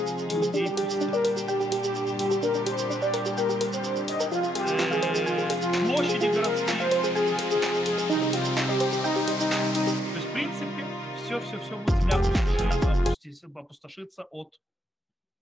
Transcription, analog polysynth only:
Already playing: G#4
0.30 G#4
0.54 G4
0.77 G4
1.13 A#4
1.48 G4
1.84 G4
2.19 G4
2.43 A#4
2.66 C5
3.02 D5
3.37 A#4
3.73 C5
4.08 D#5
4.32 F4
4.55 G4
4.91 G#4
5.26 F4
5.62 F4
5.97 F4
6.21 G#4
6.45 A#4
6.80 C5
7.15 G#4
7.51 G#4
7.86 G#4
8.10 D#4
8.33 F4
8.69 G4
9.04 D#4
9.40 D#4
9.75 D#4
11.88 F4
12.12 G4
12.47 G#4
12.82 F4

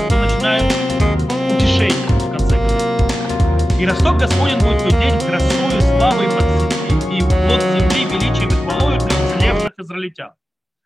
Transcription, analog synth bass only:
0.10 G#1
0.60 F#1
0.90 D#2
1.00 D#2
1.60 F#2
2.10 G#2
2.39 F#1
2.50 G#1
3.00 G#1
3.30 D#2
3.40 D#2
3.90 D#2
4.00 D#2
4.30 F#2
4.61 C#2
4.90 D#2
5.40 C#2
5.70 A#1
5.81 A#1
6.40 D#2
6.90 D#3
7.20 C#2
7.30 D#2
7.80 D#2
8.10 A#1
8.21 A#1
8.70 A#1
8.80 A#1
9.11 C#2
9.41 F#1

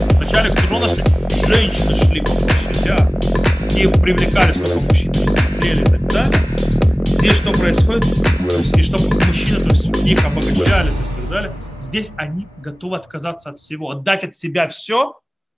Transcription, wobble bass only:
0.10 F1
0.47 F1
0.71 F2
0.95 F1
1.30 G1
1.78 G#1
2.15 F1
2.50 F1
2.74 F1
2.87 F1
2.98 F1
3.11 F1
3.59 G#1
3.94 F1
4.31 F1
4.55 F2
4.79 F1
5.14 G1
5.62 F1
5.99 F1
6.23 F1
6.47 D#1
6.82 F1
6.95 F1
7.43 G#1
7.78 F1
8.15 F1
8.39 F2
8.63 F1
8.98 G1
9.46 F1
9.83 G#1
10.31 G#1
10.55 F2
10.66 F1

